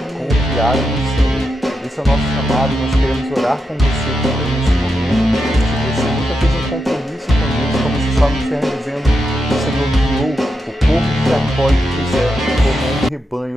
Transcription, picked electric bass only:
0, 0, Header, 1, 2, 480
1, 0, Start_track
1, 0, Tempo, 436047
1, 349, Time_signature, 4, 2, 24, 8
1, 7549, Tempo, 440529
1, 14336, End_track
2, 0, Start_track
2, 0, Title_t, "Picked electric bass"
2, 0, Program_c, 0, 34
2, 340, Note_on_c, 0, 26, 93
2, 1018, Note_off_c, 0, 26, 0
2, 1058, Note_on_c, 0, 36, 93
2, 1284, Note_off_c, 0, 36, 0
2, 1293, Note_on_c, 0, 36, 97
2, 1521, Note_off_c, 0, 36, 0
2, 2254, Note_on_c, 0, 26, 92
2, 2933, Note_off_c, 0, 26, 0
2, 2990, Note_on_c, 0, 36, 102
2, 3209, Note_off_c, 0, 36, 0
2, 3225, Note_on_c, 0, 36, 92
2, 3446, Note_off_c, 0, 36, 0
2, 4174, Note_on_c, 0, 26, 84
2, 4853, Note_off_c, 0, 26, 0
2, 4917, Note_on_c, 0, 36, 97
2, 5132, Note_off_c, 0, 36, 0
2, 5137, Note_on_c, 0, 29, 94
2, 5586, Note_off_c, 0, 29, 0
2, 5624, Note_on_c, 0, 33, 99
2, 5846, Note_off_c, 0, 33, 0
2, 5858, Note_on_c, 0, 38, 93
2, 6084, Note_off_c, 0, 38, 0
2, 6104, Note_on_c, 0, 26, 98
2, 6782, Note_off_c, 0, 26, 0
2, 6828, Note_on_c, 0, 36, 98
2, 7051, Note_off_c, 0, 36, 0
2, 7063, Note_on_c, 0, 36, 87
2, 7289, Note_off_c, 0, 36, 0
2, 8022, Note_on_c, 0, 26, 91
2, 8699, Note_off_c, 0, 26, 0
2, 8746, Note_on_c, 0, 36, 90
2, 8968, Note_off_c, 0, 36, 0
2, 8978, Note_on_c, 0, 36, 92
2, 9204, Note_off_c, 0, 36, 0
2, 9939, Note_on_c, 0, 26, 89
2, 10617, Note_off_c, 0, 26, 0
2, 10673, Note_on_c, 0, 36, 90
2, 10891, Note_off_c, 0, 36, 0
2, 10908, Note_on_c, 0, 36, 104
2, 11129, Note_off_c, 0, 36, 0
2, 11859, Note_on_c, 0, 26, 99
2, 12539, Note_off_c, 0, 26, 0
2, 12574, Note_on_c, 0, 36, 97
2, 12802, Note_off_c, 0, 36, 0
2, 12822, Note_on_c, 0, 29, 104
2, 13271, Note_off_c, 0, 29, 0
2, 13302, Note_on_c, 0, 33, 104
2, 13527, Note_off_c, 0, 33, 0
2, 13536, Note_on_c, 0, 38, 93
2, 13764, Note_off_c, 0, 38, 0
2, 13776, Note_on_c, 0, 26, 91
2, 13927, Note_off_c, 0, 26, 0
2, 14020, Note_on_c, 0, 26, 101
2, 14170, Note_off_c, 0, 26, 0
2, 14262, Note_on_c, 0, 26, 92
2, 14336, Note_off_c, 0, 26, 0
2, 14336, End_track
0, 0, End_of_file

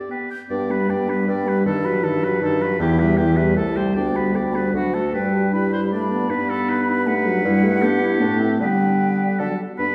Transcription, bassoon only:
0, 0, Header, 1, 2, 480
1, 0, Start_track
1, 0, Key_signature, 1, "major"
1, 0, Tempo, 386349
1, 624, Time_signature, 3, 2, 24, 8
1, 10202, Tempo, 394477
1, 12306, End_track
2, 0, Start_track
2, 0, Title_t, "Bassoon"
2, 0, Program_c, 0, 70
2, 628, Note_on_c, 0, 43, 52
2, 1054, Note_off_c, 0, 43, 0
2, 1109, Note_on_c, 0, 43, 45
2, 1534, Note_off_c, 0, 43, 0
2, 1590, Note_on_c, 0, 43, 54
2, 2007, Note_off_c, 0, 43, 0
2, 2060, Note_on_c, 0, 43, 59
2, 2476, Note_off_c, 0, 43, 0
2, 2530, Note_on_c, 0, 43, 60
2, 2949, Note_off_c, 0, 43, 0
2, 3005, Note_on_c, 0, 43, 68
2, 3423, Note_off_c, 0, 43, 0
2, 3476, Note_on_c, 0, 40, 67
2, 3894, Note_off_c, 0, 40, 0
2, 3942, Note_on_c, 0, 40, 57
2, 4369, Note_off_c, 0, 40, 0
2, 4424, Note_on_c, 0, 36, 58
2, 4856, Note_off_c, 0, 36, 0
2, 4907, Note_on_c, 0, 38, 53
2, 5345, Note_off_c, 0, 38, 0
2, 5395, Note_on_c, 0, 38, 46
2, 5833, Note_off_c, 0, 38, 0
2, 5888, Note_on_c, 0, 38, 51
2, 6326, Note_off_c, 0, 38, 0
2, 6383, Note_on_c, 0, 43, 54
2, 7779, Note_off_c, 0, 43, 0
2, 7833, Note_on_c, 0, 43, 56
2, 9226, Note_off_c, 0, 43, 0
2, 9255, Note_on_c, 0, 43, 76
2, 10184, Note_off_c, 0, 43, 0
2, 10196, Note_on_c, 0, 45, 65
2, 10667, Note_off_c, 0, 45, 0
2, 10682, Note_on_c, 0, 50, 55
2, 11438, Note_off_c, 0, 50, 0
2, 11644, Note_on_c, 0, 50, 48
2, 11753, Note_off_c, 0, 50, 0
2, 12125, Note_on_c, 0, 43, 45
2, 12306, Note_off_c, 0, 43, 0
2, 12306, End_track
0, 0, End_of_file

